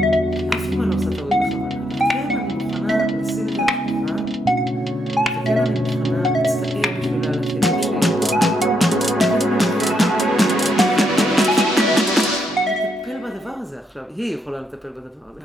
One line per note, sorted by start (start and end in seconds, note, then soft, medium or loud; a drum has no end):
0.00 0.71 E2 medium
0.00 1.09 E2 medium
0.00 1.09 D3 medium
0.00 0.71 G3 medium
0.00 1.09 G3 medium
0.00 0.72 B3 medium
0.00 0.72 D4 medium
0.00 0.73 F#4 medium
0.00 1.08 F#4 medium
0.00 0.09 E5 medium
0.13 0.19 E5 medium
0.13 closed hi-hat medium
0.33 closed hi-hat soft
0.36 closed hi-hat medium
0.39 closed hi-hat medium
0.52 finger snap medium
0.52 closed hi-hat medium
0.71 1.10 E2 medium
0.71 1.10 G3 medium
0.71 1.10 B3 medium
0.71 1.11 D4 medium
0.71 1.11 F#4 medium
0.71 closed hi-hat medium
0.92 closed hi-hat medium
1.02 closed hi-hat medium
1.12 4.44 C#3 medium
1.12 4.44 B3 medium
1.12 4.44 E4 medium
1.12 closed hi-hat soft
1.15 closed hi-hat medium
1.18 closed hi-hat medium
1.29 2.27 G#3 medium
1.29 2.27 B3 medium
1.29 2.28 C#4 medium
1.29 1.38 F#5 medium
1.29 closed hi-hat medium
1.33 2.29 E4 medium
1.41 1.48 F#5 medium
1.51 closed hi-hat medium
1.71 closed hi-hat medium
1.90 closed hi-hat soft
1.94 closed hi-hat medium
1.97 2.08 G#5 medium
1.97 closed hi-hat medium
2.10 2.21 G#5 medium
2.10 finger snap medium
2.10 closed hi-hat medium
2.28 2.86 G#3 medium
2.28 2.87 B3 medium
2.28 2.87 C#4 medium
2.28 2.41 F#5 medium
2.28 closed hi-hat medium
2.32 2.88 E4 medium
2.50 closed hi-hat medium
2.60 closed hi-hat medium
2.69 closed hi-hat soft
2.73 closed hi-hat medium
2.76 closed hi-hat medium
2.87 3.85 G#3 medium
2.87 3.85 B3 medium
2.87 3.86 C#4 medium
2.87 3.87 E4 medium
2.87 2.96 E5 medium
2.87 closed hi-hat medium
2.99 3.06 E5 medium
3.09 closed hi-hat medium
3.29 closed hi-hat medium
3.48 closed hi-hat soft
3.52 closed hi-hat medium
3.55 3.98 G#5 medium
3.55 closed hi-hat medium
3.68 finger snap medium
3.68 closed hi-hat medium
3.86 4.44 G#3 medium
3.86 4.45 B3 medium
3.86 4.45 C#4 medium
3.86 closed hi-hat medium
3.90 4.46 E4 medium
4.08 closed hi-hat medium
4.18 closed hi-hat medium
4.27 closed hi-hat soft
4.31 closed hi-hat medium
4.34 closed hi-hat medium
4.45 5.43 B2 medium
4.45 7.60 B2 medium
4.45 7.60 D3 medium
4.45 5.43 A3 medium
4.45 7.60 A3 medium
4.45 5.44 C#4 medium
4.45 5.44 D4 medium
4.45 7.60 C#5 medium
4.45 4.54 F#5 medium
4.45 closed hi-hat medium
4.49 5.45 F#4 medium
4.57 4.63 F#5 medium
4.67 closed hi-hat medium
4.87 closed hi-hat medium
5.06 closed hi-hat soft
5.10 closed hi-hat medium
5.13 5.24 A5 medium
5.13 closed hi-hat medium
5.26 5.37 A5 medium
5.26 finger snap medium
5.26 closed hi-hat medium
5.44 6.02 B2 medium
5.44 6.02 A3 medium
5.44 6.03 C#4 medium
5.44 6.03 D4 medium
5.44 6.04 F#4 medium
5.44 5.52 E5 medium
5.44 closed hi-hat medium
5.56 5.62 E5 medium
5.66 closed hi-hat medium
5.76 closed hi-hat medium
5.85 closed hi-hat soft
5.89 closed hi-hat medium
5.92 closed hi-hat medium
6.03 7.00 B2 medium
6.03 7.01 A3 medium
6.03 7.01 C#4 medium
6.03 7.02 D4 medium
6.03 7.02 F#4 medium
6.03 closed hi-hat medium
6.25 6.33 F#5 medium
6.25 closed hi-hat medium
6.35 6.41 E5 medium
6.45 6.51 E5 medium
6.45 closed hi-hat medium
6.64 closed hi-hat soft
6.68 closed hi-hat medium
6.71 closed hi-hat medium
6.84 finger snap medium
6.84 closed hi-hat medium
7.02 7.60 B2 medium
7.02 7.60 A3 medium
7.02 7.61 C#4 medium
7.02 7.61 D4 medium
7.02 closed hi-hat medium
7.06 7.62 F#4 medium
7.23 closed hi-hat medium
7.33 closed hi-hat medium
7.43 closed hi-hat soft
7.46 closed hi-hat medium
7.50 closed hi-hat medium
7.61 10.75 A2 medium
7.61 8.58 G#3 medium
7.61 10.76 G#3 medium
7.61 7.90 A3 medium
7.61 8.59 B3 medium
7.61 10.76 C#4 medium
7.61 8.60 C#4 medium
7.61 10.75 F#4 medium
7.61 7.90 F#4 medium
7.61 8.60 F#4 medium
7.61 7.90 G#4 medium
7.61 7.90 B4 medium
7.61 10.75 B4 medium
7.61 7.90 C#5 medium
7.61 7.69 F#5 medium
7.61 snare soft
7.61 closed hi-hat medium
7.61 riser medium
7.73 7.79 F#5 medium
7.83 closed hi-hat medium
7.93 8.20 A3 medium
7.93 8.20 F#4 medium
7.93 8.20 G#4 medium
7.93 8.20 B4 medium
7.93 8.20 C#5 loud
8.02 snare soft
8.02 closed hi-hat medium
8.22 8.32 A3 medium
8.22 8.32 F#4 medium
8.22 8.32 G#4 medium
8.22 8.32 B4 medium
8.22 8.32 E5 loud
8.22 closed hi-hat soft
8.25 closed hi-hat medium
8.29 8.40 A5 medium
8.29 closed hi-hat medium
8.42 8.59 A3 medium
8.42 8.59 F#4 medium
8.42 8.59 G#4 medium
8.42 8.59 B4 medium
8.42 8.59 E5 loud
8.42 8.53 A5 medium
8.42 snare medium
8.42 closed hi-hat medium
8.60 9.18 G#3 medium
8.60 8.89 A3 medium
8.60 9.18 B3 medium
8.60 9.19 C#4 medium
8.60 8.89 F#4 medium
8.60 9.20 F#4 medium
8.60 8.89 G#4 medium
8.60 8.89 B4 medium
8.60 8.89 C#5 loud
8.60 8.72 F#5 medium
8.60 closed hi-hat medium
8.81 snare medium
8.81 closed hi-hat medium
8.91 9.19 A3 medium
8.91 9.19 F#4 medium
8.91 9.19 G#4 medium
8.91 9.19 B4 medium
8.91 9.19 C#5 medium
8.91 closed hi-hat medium
9.01 closed hi-hat soft
9.04 closed hi-hat medium
9.08 closed hi-hat medium
9.19 10.16 G#3 medium
9.19 9.48 A3 medium
9.19 10.17 B3 medium
9.19 10.18 C#4 medium
9.19 9.48 F#4 medium
9.19 9.48 G#4 medium
9.19 9.48 B4 medium
9.19 9.48 C#5 medium
9.19 9.27 E5 medium
9.19 snare medium
9.19 closed hi-hat medium
9.23 10.18 F#4 medium
9.31 9.37 E5 medium
9.41 closed hi-hat medium
9.51 9.78 A3 medium
9.51 9.78 F#4 medium
9.51 9.78 G#4 medium
9.51 9.78 B4 medium
9.51 9.78 C#5 loud
9.60 snare medium
9.60 closed hi-hat medium
9.80 9.90 A3 loud
9.80 9.90 F#4 medium
9.80 9.90 G#4 medium
9.80 9.90 B4 medium
9.80 9.90 E5 loud
9.80 closed hi-hat soft
9.83 closed hi-hat medium
9.87 10.30 A5 medium
9.87 closed hi-hat medium
10.00 10.17 A3 medium
10.00 10.17 F#4 medium
10.00 10.17 G#4 medium
10.00 10.17 B4 medium
10.00 10.17 E5 loud
10.00 snare medium
10.00 closed hi-hat medium
10.18 10.76 G#3 medium
10.18 10.47 A3 medium
10.18 10.76 B3 medium
10.18 10.77 C#4 medium
10.18 10.47 F#4 medium
10.18 10.77 F#4 medium
10.18 10.47 G#4 medium
10.18 10.47 B4 medium
10.18 10.47 C#5 loud
10.18 closed hi-hat medium
10.39 snare medium
10.39 closed hi-hat medium
10.49 10.76 A3 medium
10.49 10.76 F#4 medium
10.49 10.77 G#4 medium
10.49 10.76 B4 medium
10.49 10.77 C#5 medium
10.49 closed hi-hat medium
10.59 closed hi-hat soft
10.62 closed hi-hat medium
10.66 closed hi-hat medium
10.77 12.35 E2 medium
10.77 12.35 D3 medium
10.77 11.74 G3 medium
10.77 12.35 G3 medium
10.77 11.06 G3 medium
10.77 11.75 B3 medium
10.77 11.75 D4 medium
10.77 11.06 E4 medium
10.77 12.35 F#4 medium
10.77 11.06 F#4 medium
10.77 11.06 B4 medium
10.77 11.06 D5 loud
10.77 10.85 F#5 medium
10.77 snare medium
10.77 closed hi-hat medium
10.81 11.76 F#4 medium
10.89 10.95 F#5 medium
10.99 snare medium
10.99 closed hi-hat medium
11.09 11.36 G3 medium
11.09 11.36 E4 medium
11.09 11.36 F#4 medium
11.09 11.36 B4 medium
11.09 11.36 D5 loud
11.18 snare medium
11.18 closed hi-hat medium
11.38 11.47 G3 medium
11.38 11.47 E4 medium
11.38 11.47 F#4 medium
11.38 11.47 B4 medium
11.38 11.47 E5 loud
11.38 snare medium
11.38 closed hi-hat soft
11.41 closed hi-hat medium
11.45 11.56 A5 medium
11.45 closed hi-hat medium
11.58 11.75 G3 medium
11.58 11.75 E4 medium
11.58 11.75 F#4 medium
11.58 11.75 B4 medium
11.58 11.75 E5 loud
11.58 11.68 A5 medium
11.58 snare medium
11.58 closed hi-hat medium
11.75 12.33 G3 medium
11.75 12.05 G3 loud
11.75 12.34 B3 medium
11.75 12.35 D4 medium
11.75 12.05 E4 medium
11.75 12.05 F#4 medium
11.75 12.35 F#4 medium
11.75 12.05 B4 medium
11.75 12.05 D5 loud
11.75 11.84 E5 medium
11.75 snare medium
11.75 closed hi-hat medium
11.88 11.94 E5 medium
11.97 snare medium
11.97 closed hi-hat medium
12.07 12.34 G3 medium
12.07 12.34 E4 medium
12.07 12.34 F#4 medium
12.07 12.34 B4 medium
12.07 12.34 D5 loud
12.07 closed hi-hat medium
12.17 snare medium
12.17 closed hi-hat soft
12.20 closed hi-hat medium
12.23 closed hi-hat medium
12.57 12.65 F#5 medium
12.67 12.73 E5 medium
12.76 12.83 E5 medium